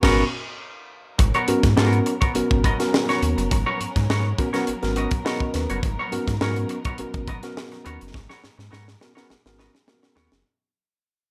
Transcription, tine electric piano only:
0.02 0.23 B3 loud
0.02 0.23 C#4 loud
0.02 0.23 F#4 loud
0.02 0.23 A#4 loud
1.48 1.67 B3 medium
1.48 1.67 C#4 medium
1.48 1.67 F#4 medium
1.48 1.67 A#4 medium
1.76 2.13 B3 loud
1.76 2.13 C#4 medium
1.76 2.14 F#4 medium
1.76 2.14 A#4 loud
2.35 2.62 B3 medium
2.35 2.62 C#4 medium
2.35 2.62 F#4 medium
2.35 2.63 A#4 medium
2.79 3.51 B3 medium
2.79 3.51 C#4 medium
2.79 3.51 F#4 medium
2.79 3.51 A#4 loud
4.39 4.48 B3 medium
4.39 4.48 C#4 medium
4.39 4.48 F#4 medium
4.39 4.48 A#4 medium
4.54 4.71 B3 loud
4.54 4.71 C#4 medium
4.54 4.71 F#4 medium
4.54 4.71 A#4 loud
4.82 5.09 B3 medium
4.82 5.09 C#4 medium
4.82 5.10 F#4 medium
4.82 5.10 A#4 loud
5.25 5.79 B3 medium
5.25 5.79 C#4 medium
5.25 5.80 F#4 medium
5.25 5.80 A#4 loud
5.25 5.52 D#5 medium
5.54 5.81 B4 medium
6.12 6.31 B3 loud
6.12 6.31 C#4 medium
6.12 6.31 F#4 medium
6.12 6.31 A#4 loud
6.41 6.77 B3 medium
6.41 6.78 C#4 medium
6.41 6.77 F#4 medium
6.41 6.78 A#4 loud
6.99 7.26 B3 medium
6.99 7.26 C#4 medium
6.99 7.26 F#4 medium
6.99 7.26 A#4 medium
7.43 8.14 B3 loud
7.43 8.14 C#4 medium
7.43 8.14 F#4 loud
7.43 8.14 A#4 loud
9.01 9.11 B3 medium
9.01 9.11 C#4 medium
9.01 9.11 F#4 medium
9.01 9.11 A#4 medium
9.17 9.34 B3 loud
9.17 9.34 C#4 medium
9.17 9.34 F#4 medium
9.17 9.34 A#4 loud
9.46 9.72 B3 medium
9.46 9.72 C#4 medium
9.46 9.72 F#4 medium
9.46 9.73 A#4 loud
9.87 9.94 A#3 medium
9.87 10.41 C#4 medium
9.87 10.42 F#4 medium
9.87 10.42 A#4 medium
9.94 10.45 B3 medium

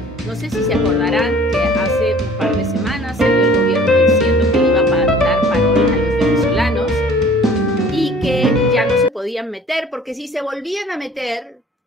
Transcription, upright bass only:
0.07 muted upright bass stroke soft
0.19 0.52 A#1 medium
0.53 0.63 C2 medium
0.63 0.73 A#1 medium
0.74 0.85 G1 medium
0.86 1.18 D2 medium
1.19 1.52 D#2 medium
1.53 1.73 C2 medium
1.74 muted upright bass stroke soft
1.86 2.19 F2 medium
2.19 2.52 A2 medium
2.53 2.86 G2 medium
2.87 2.99 F2 medium
2.99 3.09 D#2 soft
3.09 3.20 C2 medium
3.21 3.53 A#2 medium
3.54 3.86 G2 medium
3.87 4.20 F2 medium
4.20 4.53 D#2 loud
4.54 4.86 D2 medium
4.87 5.20 C2 medium
5.21 5.53 G1 medium
5.54 5.87 G#1 loud
5.87 6.20 C2 medium
6.21 6.54 A#1 loud
6.55 6.87 D#2 medium
6.88 7.21 D2 medium
7.22 7.54 A2 medium
7.55 7.87 G2 medium
7.88 8.21 D3 medium
8.22 8.54 C3 medium
8.56 8.88 B2 medium
8.89 9.08 F#2 medium

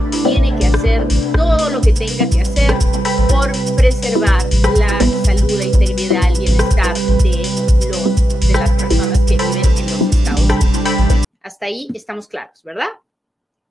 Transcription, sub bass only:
0.61 0.78 A1 loud
1.10 1.19 A1 medium
1.47 1.55 A1 medium
1.83 1.92 A1 loud
2.56 2.73 A1 loud
2.81 2.89 E1 medium
3.18 3.26 A1 medium
3.78 3.87 A1 loud
4.51 4.68 A1 loud
5.00 5.09 A1 medium
5.37 5.45 A1 medium
5.73 5.82 A1 loud
6.46 6.63 A1 loud
6.71 6.80 E1 medium
7.08 7.16 A1 loud
7.68 7.77 A1 loud
8.42 8.59 A1 loud
8.90 8.99 A1 medium
9.27 9.35 A1 medium
9.64 9.72 A1 loud
10.37 10.54 A1 loud
10.61 10.70 E1 medium
10.98 11.06 A1 loud

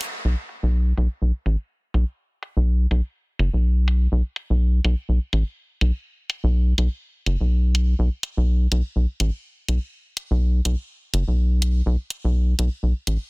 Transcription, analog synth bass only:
0.25 0.35 B1 medium
0.63 0.93 B1 medium
0.97 1.08 B1 medium
1.22 1.32 B1 medium
1.46 1.56 A1 medium
1.94 2.04 B1 medium
2.57 2.86 B1 medium
2.91 3.01 B1 medium
3.39 3.50 F#1 loud
3.53 4.07 B1 medium
4.12 4.22 B1 medium
4.50 4.80 B1 medium
4.85 4.95 B1 medium
5.09 5.19 B1 medium
5.33 5.43 A1 medium
5.81 5.92 B1 medium
6.44 6.74 B1 medium
6.78 6.88 B1 medium
7.26 7.37 F#1 loud
7.41 7.95 B1 medium
7.99 8.09 B1 medium
8.37 8.67 B1 medium
8.72 8.82 B1 medium
8.96 9.06 B1 medium
9.20 9.30 A1 medium
9.68 9.79 B1 medium
10.31 10.61 B1 medium
10.65 10.75 B1 medium
11.14 11.24 F#1 loud
11.28 11.82 B1 medium
11.86 11.96 B1 loud
12.24 12.54 B1 medium
12.59 12.69 B1 medium
12.83 12.93 B1 medium
13.07 13.17 A1 medium

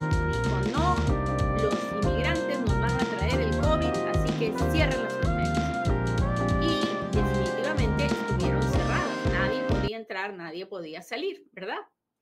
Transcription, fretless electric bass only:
0.00 0.11 D#3 loud
0.12 0.29 D#2 medium
0.32 0.42 A#1 medium
0.45 0.61 C2 medium
0.76 0.93 D2 medium
0.96 1.08 D#2 medium
1.08 1.63 C2 loud
2.03 2.31 D2 loud
2.68 2.95 C2 medium
3.00 muted fretless electric bass stroke medium
3.20 3.30 D#2 medium
3.32 3.87 D#2 loud
3.96 muted fretless electric bass stroke soft
4.15 4.43 D#3 medium
4.60 4.76 D#2 medium
4.79 4.89 D#3 loud
5.23 5.68 D#2 loud
5.87 6.70 A#1 loud
7.14 7.42 C2 medium
7.78 8.06 D2 medium
8.11 muted fretless electric bass stroke medium
8.30 8.41 C2 medium
8.43 8.70 C2 loud
8.74 8.97 C2 loud
9.26 9.46 C2 loud
9.70 9.88 C2 loud

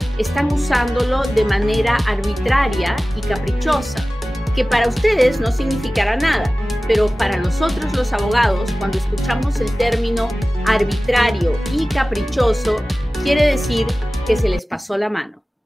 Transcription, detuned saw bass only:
0.25 0.33 E2 loud
0.38 0.45 E2 medium
0.75 0.83 B1 loud
0.88 0.95 B1 medium
1.12 1.20 B1 medium
1.24 1.32 B1 loud
1.37 1.45 B1 medium
1.74 1.82 B1 medium
1.87 1.94 B1 medium
2.24 2.31 B1 loud
2.36 2.44 B1 medium
2.73 2.81 B1 loud
2.86 2.93 B1 medium
3.11 3.18 A1 medium
3.23 3.31 F#1 medium
3.36 3.43 F#1 medium
3.72 3.80 C#2 loud
3.85 3.93 C#2 medium
4.22 4.30 A1 medium
4.35 4.42 A1 medium
4.72 4.79 F#1 loud
4.84 4.92 F#1 medium
5.09 5.17 F#1 medium
5.21 5.29 F#1 loud
5.34 5.41 F#1 medium
5.71 5.79 F#1 loud
5.84 5.91 F#1 medium
6.20 6.28 F#1 loud
6.33 6.40 F#1 medium
6.70 6.78 F#1 loud
6.83 6.90 F#1 medium
7.07 7.15 E1 medium
7.20 7.27 C#2 loud
7.32 7.40 C#2 medium
7.69 7.77 G#1 medium
7.82 7.89 G#1 medium
8.19 8.26 B1 loud
8.31 8.39 B1 medium
8.68 8.76 F#1 loud
8.81 8.88 F#1 medium
9.06 9.13 F#1 medium
9.18 9.26 F#1 loud
9.31 9.38 F#1 medium
9.67 9.75 F#1 medium
9.80 9.88 F#1 medium
10.17 10.25 F#1 medium
10.30 10.37 F#1 medium
10.67 10.74 F#1 loud
10.79 10.87 F#1 medium
11.04 11.12 E1 medium
11.16 11.24 C#2 loud
11.29 11.36 C#2 medium
11.66 11.74 G#1 medium
11.79 11.86 G#1 medium
12.15 12.23 B1 loud
12.28 12.36 B1 medium
12.65 12.73 B1 loud
12.78 12.85 B1 medium
13.03 13.10 B1 medium
13.15 13.22 B1 loud
13.27 13.35 B1 medium
13.64 13.72 B1 medium
13.77 13.84 B1 medium
14.14 14.22 B1 loud
14.27 14.34 B1 medium

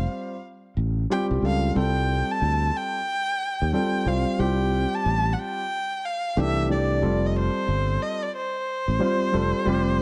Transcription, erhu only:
0.00 0.42 F5 medium
1.12 1.26 G5 loud
1.46 1.75 F5 medium
1.79 2.33 G5 loud
2.31 2.78 A5 loud
2.76 3.74 G5 loud
3.75 4.09 G5 loud
4.08 4.41 F5 loud
4.40 4.96 G5 medium
4.94 5.34 A5 loud
5.33 5.40 F#5 medium
5.39 6.06 G5 loud
6.05 6.41 F5 medium
6.40 6.71 E5 loud
6.71 7.27 D5 medium
7.26 7.37 D#5 medium
7.39 8.04 C5 medium
8.02 8.24 D#5 medium
8.23 8.35 D5 medium
8.36 10.01 C5 loud

